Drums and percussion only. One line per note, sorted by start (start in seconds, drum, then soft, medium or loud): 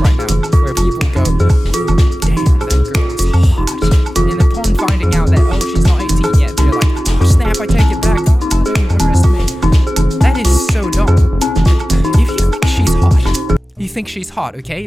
0.04 kick loud
0.04 snare loud
0.04 closed hi-hat medium
0.04 low woodblock soft
0.04 maracas medium
0.20 maracas soft
0.29 closed hi-hat medium
0.29 low conga medium
0.29 maracas medium
0.43 low woodblock soft
0.43 maracas soft
0.52 kick loud
0.52 closed hi-hat medium
0.52 maracas soft
0.67 maracas soft
0.77 closed hi-hat medium
0.77 low woodblock soft
0.77 maracas medium
0.91 maracas soft
1.01 finger snap loud
1.01 kick loud
1.01 snare loud
1.01 closed hi-hat medium
1.01 maracas soft
1.16 low woodblock soft
1.16 maracas soft
1.25 closed hi-hat medium
1.25 low conga medium
1.25 maracas medium
1.39 maracas soft
1.49 kick loud
1.49 open hi-hat medium
1.49 low woodblock soft
1.49 maracas medium
1.65 snare soft
1.74 closed hi-hat medium
1.74 maracas medium
1.88 low conga medium
1.88 low woodblock soft
1.88 maracas soft
1.98 kick loud
1.98 snare loud
1.98 closed hi-hat medium
1.98 maracas medium
2.12 maracas soft
2.22 closed hi-hat medium
2.22 low conga medium
2.22 low woodblock soft
2.22 maracas medium
2.37 closed hi-hat soft
2.37 maracas soft
2.46 kick loud
2.46 closed hi-hat medium
2.46 maracas medium
2.61 closed hi-hat soft
2.61 low woodblock soft
2.61 maracas soft
2.70 snare soft
2.70 closed hi-hat medium
2.70 maracas medium
2.85 maracas soft
2.94 finger snap loud
2.94 kick loud
2.94 snare loud
2.94 closed hi-hat medium
2.94 low woodblock soft
2.94 maracas soft
3.09 maracas soft
3.19 closed hi-hat medium
3.19 maracas medium
3.33 low woodblock soft
3.33 maracas soft
3.43 kick loud
3.43 closed hi-hat medium
3.43 maracas soft
3.67 closed hi-hat medium
3.67 low woodblock soft
3.67 maracas medium
3.82 snare soft
3.82 low conga medium
3.82 maracas soft
3.91 kick loud
3.91 snare loud
3.91 closed hi-hat medium
3.91 maracas soft
4.06 low woodblock soft
4.06 maracas soft
4.16 closed hi-hat loud
4.16 closed hi-hat medium
4.16 low conga medium
4.16 maracas medium
4.31 maracas soft
4.40 kick loud
4.40 closed hi-hat medium
4.40 low woodblock soft
4.40 maracas medium
4.54 maracas soft
4.64 closed hi-hat medium
4.64 maracas medium
4.78 low woodblock soft
4.78 maracas soft
4.88 finger snap loud
4.88 kick loud
4.88 snare loud
4.88 closed hi-hat medium
4.88 maracas medium
5.03 maracas soft
5.12 closed hi-hat medium
5.12 low conga medium
5.12 low woodblock soft
5.12 maracas loud
5.27 maracas soft
5.36 kick loud
5.36 open hi-hat medium
5.36 maracas soft
5.51 snare soft
5.51 low woodblock soft
5.61 closed hi-hat medium
5.61 closed hi-hat loud
5.61 maracas medium
5.75 low conga medium
5.75 maracas soft
5.85 kick loud
5.85 snare loud
5.85 closed hi-hat medium
5.85 low woodblock soft
5.85 maracas medium
6.00 maracas soft
6.09 closed hi-hat medium
6.09 low conga medium
6.09 maracas medium
6.23 closed hi-hat soft
6.23 low woodblock soft
6.23 maracas soft
6.33 kick loud
6.33 closed hi-hat medium
6.33 maracas medium
6.48 closed hi-hat soft
6.48 maracas soft
6.57 snare soft
6.57 closed hi-hat medium
6.57 low woodblock soft
6.57 maracas loud
6.72 maracas soft
6.81 finger snap loud
6.81 kick loud
6.81 snare loud
6.81 closed hi-hat medium
6.81 maracas medium
6.96 low woodblock soft
6.96 maracas soft
7.06 snare loud
7.06 closed hi-hat loud
7.06 closed hi-hat medium
7.06 maracas medium
7.21 maracas soft
7.30 kick loud
7.30 closed hi-hat medium
7.30 maracas medium
7.45 low woodblock soft
7.54 closed hi-hat medium
7.54 maracas medium
7.69 snare soft
7.69 low conga medium
7.69 maracas soft
7.78 kick loud
7.78 snare loud
7.78 closed hi-hat medium
7.78 low woodblock soft
7.78 maracas soft
7.93 maracas soft
8.03 closed hi-hat medium
8.03 low conga medium
8.03 maracas medium
8.17 low woodblock soft
8.17 maracas soft
8.26 kick loud
8.26 closed hi-hat medium
8.26 maracas soft
8.41 maracas soft
8.51 closed hi-hat medium
8.51 low woodblock soft
8.51 maracas medium
8.65 maracas soft
8.75 finger snap loud
8.75 kick loud
8.75 snare loud
8.75 closed hi-hat medium
8.75 maracas medium
8.90 low woodblock soft
8.90 maracas soft
8.99 closed hi-hat medium
8.99 low conga medium
8.99 maracas medium
9.14 maracas soft
9.23 kick loud
9.23 open hi-hat medium
9.23 low woodblock soft
9.23 maracas medium
9.38 snare medium
9.48 closed hi-hat medium
9.48 maracas medium
9.62 low conga medium
9.62 low woodblock soft
9.62 maracas soft
9.72 kick loud
9.72 snare loud
9.72 closed hi-hat medium
9.72 maracas soft
9.87 maracas soft
9.96 closed hi-hat medium
9.96 low conga medium
9.96 low woodblock soft
9.96 maracas medium
10.11 closed hi-hat soft
10.11 maracas soft
10.21 kick loud
10.21 closed hi-hat medium
10.21 maracas medium
10.35 closed hi-hat soft
10.35 low woodblock soft
10.35 maracas soft
10.44 snare soft
10.44 closed hi-hat medium
10.44 maracas medium
10.59 maracas soft
10.69 finger snap medium
10.69 kick loud
10.69 snare loud
10.69 closed hi-hat medium
10.69 low woodblock soft
10.69 maracas soft
10.83 maracas soft
10.93 closed hi-hat medium
10.93 maracas medium
11.07 low woodblock soft
11.07 maracas soft
11.17 kick loud
11.17 closed hi-hat medium
11.17 maracas soft
11.41 closed hi-hat medium
11.41 low woodblock soft
11.41 maracas medium
11.55 snare soft
11.55 low conga medium
11.55 maracas soft
11.65 kick loud
11.65 snare loud
11.65 closed hi-hat medium
11.65 maracas soft
11.80 low woodblock soft
11.80 maracas soft
11.90 closed hi-hat medium
11.90 low conga medium
11.90 maracas medium
12.04 maracas soft
12.13 kick loud
12.13 closed hi-hat medium
12.13 low woodblock soft
12.13 maracas medium
12.28 maracas soft
12.38 closed hi-hat medium
12.38 maracas medium
12.52 low woodblock soft
12.52 maracas soft
12.62 finger snap loud
12.62 kick loud
12.62 snare loud
12.62 closed hi-hat medium
12.62 maracas medium
12.77 maracas soft
12.87 closed hi-hat medium
12.87 low conga medium
12.87 low woodblock soft
12.87 maracas medium
13.02 maracas soft
13.11 kick loud
13.11 open hi-hat medium
13.11 maracas medium
13.25 snare medium
13.25 low woodblock soft
13.25 maracas soft
13.34 closed hi-hat medium
13.34 maracas medium
13.49 low conga medium
13.49 maracas soft